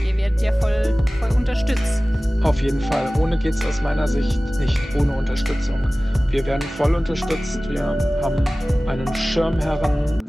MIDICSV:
0, 0, Header, 1, 7, 480
1, 0, Start_track
1, 0, Tempo, 461538
1, 1361, Time_signature, 4, 2, 24, 8
1, 10611, End_track
2, 0, Start_track
2, 0, Title_t, "Synth texture"
2, 0, Program_c, 0, 99
2, 0, Note_on_c, 0, 90, 79
2, 10611, Note_off_c, 0, 90, 0
2, 10611, End_track
3, 0, Start_track
3, 0, Title_t, "Vibraphone"
3, 0, Program_c, 1, 11
3, 385, Note_on_c, 1, 73, 85
3, 616, Note_off_c, 1, 73, 0
3, 631, Note_on_c, 1, 73, 87
3, 891, Note_off_c, 1, 73, 0
3, 1592, Note_on_c, 1, 76, 85
3, 2077, Note_off_c, 1, 76, 0
3, 2937, Note_on_c, 1, 79, 87
3, 3334, Note_off_c, 1, 79, 0
3, 8071, Note_on_c, 1, 74, 89
3, 8299, Note_off_c, 1, 74, 0
3, 8314, Note_on_c, 1, 74, 84
3, 8573, Note_off_c, 1, 74, 0
3, 8949, Note_on_c, 1, 71, 85
3, 9200, Note_off_c, 1, 71, 0
3, 9428, Note_on_c, 1, 76, 85
3, 9486, Note_off_c, 1, 76, 0
3, 9498, Note_on_c, 1, 76, 71
3, 9608, Note_off_c, 1, 76, 0
3, 9990, Note_on_c, 1, 74, 86
3, 10389, Note_off_c, 1, 74, 0
3, 10611, End_track
4, 0, Start_track
4, 0, Title_t, "Ambient pad"
4, 0, Program_c, 2, 92
4, 0, Note_on_c, 2, 57, 73
4, 0, Note_on_c, 2, 61, 69
4, 0, Note_on_c, 2, 64, 70
4, 0, Note_on_c, 2, 67, 69
4, 0, Note_on_c, 2, 71, 85
4, 3238, Note_off_c, 2, 57, 0
4, 3238, Note_off_c, 2, 67, 0
4, 3239, Note_off_c, 2, 71, 0
4, 3270, Note_on_c, 2, 66, 69
4, 3271, Note_on_c, 2, 57, 75
4, 3271, Note_on_c, 2, 76, 84
4, 7073, Note_off_c, 2, 61, 0
4, 7076, Note_off_c, 2, 64, 0
4, 7078, Note_off_c, 2, 57, 0
4, 7118, Note_on_c, 2, 57, 76
4, 7125, Note_on_c, 2, 62, 69
4, 7127, Note_on_c, 2, 64, 69
4, 10611, Note_off_c, 2, 57, 0
4, 10611, Note_off_c, 2, 62, 0
4, 10611, Note_off_c, 2, 64, 0
4, 10611, Note_off_c, 2, 66, 0
4, 10611, Note_off_c, 2, 76, 0
4, 10611, End_track
5, 0, Start_track
5, 0, Title_t, "Felt piano"
5, 0, Program_c, 3, 0
5, 0, Control_c, 3, 64, 127
5, 0, Note_on_c, 3, 67, 67
5, 294, Note_off_c, 3, 67, 0
5, 875, Note_on_c, 3, 64, 69
5, 1496, Note_off_c, 3, 64, 0
5, 2555, Note_on_c, 3, 61, 52
5, 3176, Note_off_c, 3, 61, 0
5, 3293, Control_c, 3, 64, 0
5, 3482, Control_c, 3, 64, 127
5, 4236, Note_on_c, 3, 59, 52
5, 4856, Note_off_c, 3, 59, 0
5, 7136, Control_c, 3, 64, 0
5, 7317, Control_c, 3, 64, 127
5, 7366, Note_on_c, 3, 54, 53
5, 7841, Note_on_c, 3, 57, 55
5, 7981, Note_off_c, 3, 54, 0
5, 8458, Note_off_c, 3, 57, 0
5, 10611, End_track
6, 0, Start_track
6, 0, Title_t, "Sub bass"
6, 0, Program_c, 4, 38
6, 0, Note_on_c, 4, 33, 92
6, 1348, Note_off_c, 4, 33, 0
6, 1356, Note_on_c, 4, 33, 95
6, 2547, Note_off_c, 4, 33, 0
6, 2560, Note_on_c, 4, 31, 79
6, 3029, Note_off_c, 4, 31, 0
6, 3276, Note_on_c, 4, 30, 96
6, 5187, Note_off_c, 4, 30, 0
6, 5197, Note_on_c, 4, 30, 96
6, 6388, Note_off_c, 4, 30, 0
6, 6394, Note_on_c, 4, 28, 76
6, 6867, Note_off_c, 4, 28, 0
6, 7120, Note_on_c, 4, 26, 95
6, 9029, Note_off_c, 4, 26, 0
6, 9042, Note_on_c, 4, 26, 98
6, 10231, Note_off_c, 4, 26, 0
6, 10236, Note_on_c, 4, 33, 79
6, 10611, Note_off_c, 4, 33, 0
6, 10611, End_track
7, 0, Start_track
7, 0, Title_t, "Drums"
7, 397, Note_on_c, 9, 82, 53
7, 501, Note_off_c, 9, 82, 0
7, 637, Note_on_c, 9, 82, 55
7, 638, Note_on_c, 9, 36, 57
7, 741, Note_off_c, 9, 82, 0
7, 742, Note_off_c, 9, 36, 0
7, 875, Note_on_c, 9, 82, 56
7, 979, Note_off_c, 9, 82, 0
7, 1030, Note_on_c, 9, 36, 100
7, 1114, Note_on_c, 9, 26, 101
7, 1134, Note_off_c, 9, 36, 0
7, 1218, Note_off_c, 9, 26, 0
7, 1273, Note_on_c, 9, 82, 30
7, 1356, Note_on_c, 9, 36, 113
7, 1359, Note_off_c, 9, 82, 0
7, 1359, Note_on_c, 9, 82, 56
7, 1460, Note_off_c, 9, 36, 0
7, 1463, Note_off_c, 9, 82, 0
7, 1751, Note_on_c, 9, 82, 57
7, 1836, Note_off_c, 9, 82, 0
7, 1836, Note_on_c, 9, 26, 103
7, 1836, Note_on_c, 9, 82, 55
7, 1940, Note_off_c, 9, 26, 0
7, 1940, Note_off_c, 9, 82, 0
7, 2229, Note_on_c, 9, 36, 58
7, 2315, Note_on_c, 9, 82, 55
7, 2333, Note_off_c, 9, 36, 0
7, 2419, Note_off_c, 9, 82, 0
7, 2556, Note_on_c, 9, 82, 55
7, 2558, Note_on_c, 9, 36, 101
7, 2660, Note_off_c, 9, 82, 0
7, 2662, Note_off_c, 9, 36, 0
7, 2795, Note_on_c, 9, 82, 55
7, 2899, Note_off_c, 9, 82, 0
7, 3037, Note_on_c, 9, 26, 101
7, 3141, Note_off_c, 9, 26, 0
7, 3188, Note_on_c, 9, 82, 32
7, 3273, Note_off_c, 9, 82, 0
7, 3273, Note_on_c, 9, 82, 55
7, 3277, Note_on_c, 9, 36, 117
7, 3377, Note_off_c, 9, 82, 0
7, 3381, Note_off_c, 9, 36, 0
7, 3666, Note_on_c, 9, 82, 53
7, 3755, Note_off_c, 9, 82, 0
7, 3755, Note_on_c, 9, 26, 101
7, 3755, Note_on_c, 9, 82, 55
7, 3859, Note_off_c, 9, 26, 0
7, 3859, Note_off_c, 9, 82, 0
7, 4232, Note_on_c, 9, 82, 53
7, 4336, Note_off_c, 9, 82, 0
7, 4473, Note_on_c, 9, 82, 52
7, 4478, Note_on_c, 9, 36, 61
7, 4577, Note_off_c, 9, 82, 0
7, 4582, Note_off_c, 9, 36, 0
7, 4714, Note_on_c, 9, 82, 53
7, 4818, Note_off_c, 9, 82, 0
7, 4871, Note_on_c, 9, 36, 102
7, 4950, Note_on_c, 9, 26, 104
7, 4975, Note_off_c, 9, 36, 0
7, 5054, Note_off_c, 9, 26, 0
7, 5104, Note_on_c, 9, 82, 29
7, 5194, Note_off_c, 9, 82, 0
7, 5194, Note_on_c, 9, 82, 51
7, 5196, Note_on_c, 9, 36, 113
7, 5298, Note_off_c, 9, 82, 0
7, 5300, Note_off_c, 9, 36, 0
7, 5588, Note_on_c, 9, 82, 54
7, 5677, Note_off_c, 9, 82, 0
7, 5677, Note_on_c, 9, 26, 102
7, 5677, Note_on_c, 9, 82, 51
7, 5781, Note_off_c, 9, 26, 0
7, 5781, Note_off_c, 9, 82, 0
7, 6071, Note_on_c, 9, 36, 60
7, 6155, Note_on_c, 9, 82, 51
7, 6175, Note_off_c, 9, 36, 0
7, 6259, Note_off_c, 9, 82, 0
7, 6395, Note_on_c, 9, 82, 52
7, 6398, Note_on_c, 9, 36, 104
7, 6499, Note_off_c, 9, 82, 0
7, 6502, Note_off_c, 9, 36, 0
7, 6636, Note_on_c, 9, 82, 52
7, 6740, Note_off_c, 9, 82, 0
7, 6875, Note_on_c, 9, 26, 102
7, 6979, Note_off_c, 9, 26, 0
7, 7032, Note_on_c, 9, 82, 30
7, 7118, Note_off_c, 9, 82, 0
7, 7118, Note_on_c, 9, 36, 109
7, 7118, Note_on_c, 9, 82, 51
7, 7222, Note_off_c, 9, 36, 0
7, 7222, Note_off_c, 9, 82, 0
7, 7509, Note_on_c, 9, 77, 33
7, 7509, Note_on_c, 9, 82, 50
7, 7596, Note_off_c, 9, 82, 0
7, 7596, Note_on_c, 9, 26, 100
7, 7596, Note_on_c, 9, 82, 50
7, 7613, Note_off_c, 9, 77, 0
7, 7700, Note_off_c, 9, 26, 0
7, 7700, Note_off_c, 9, 82, 0
7, 8076, Note_on_c, 9, 82, 49
7, 8180, Note_off_c, 9, 82, 0
7, 8320, Note_on_c, 9, 36, 58
7, 8320, Note_on_c, 9, 82, 51
7, 8424, Note_off_c, 9, 36, 0
7, 8424, Note_off_c, 9, 82, 0
7, 8557, Note_on_c, 9, 82, 51
7, 8661, Note_off_c, 9, 82, 0
7, 8715, Note_on_c, 9, 36, 100
7, 8800, Note_on_c, 9, 26, 102
7, 8800, Note_on_c, 9, 77, 49
7, 8819, Note_off_c, 9, 36, 0
7, 8904, Note_off_c, 9, 26, 0
7, 8904, Note_off_c, 9, 77, 0
7, 8950, Note_on_c, 9, 82, 29
7, 9037, Note_off_c, 9, 82, 0
7, 9037, Note_on_c, 9, 82, 49
7, 9042, Note_on_c, 9, 36, 110
7, 9141, Note_off_c, 9, 82, 0
7, 9146, Note_off_c, 9, 36, 0
7, 9429, Note_on_c, 9, 77, 34
7, 9429, Note_on_c, 9, 82, 52
7, 9517, Note_off_c, 9, 82, 0
7, 9517, Note_on_c, 9, 26, 95
7, 9517, Note_on_c, 9, 82, 51
7, 9533, Note_off_c, 9, 77, 0
7, 9621, Note_off_c, 9, 26, 0
7, 9621, Note_off_c, 9, 82, 0
7, 9911, Note_on_c, 9, 36, 55
7, 9996, Note_on_c, 9, 82, 50
7, 10015, Note_off_c, 9, 36, 0
7, 10100, Note_off_c, 9, 82, 0
7, 10235, Note_on_c, 9, 77, 57
7, 10235, Note_on_c, 9, 82, 51
7, 10237, Note_on_c, 9, 36, 100
7, 10339, Note_off_c, 9, 77, 0
7, 10339, Note_off_c, 9, 82, 0
7, 10341, Note_off_c, 9, 36, 0
7, 10476, Note_on_c, 9, 82, 50
7, 10580, Note_off_c, 9, 82, 0
7, 10611, End_track
0, 0, End_of_file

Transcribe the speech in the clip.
Ihr werdet ja voll, voll unterstützt. Auf jeden Fall. Ohne geht es aus meiner Sicht nicht ohne Unterstützung. Wir werden voll unterstützt. Wir haben einen Schirmherren,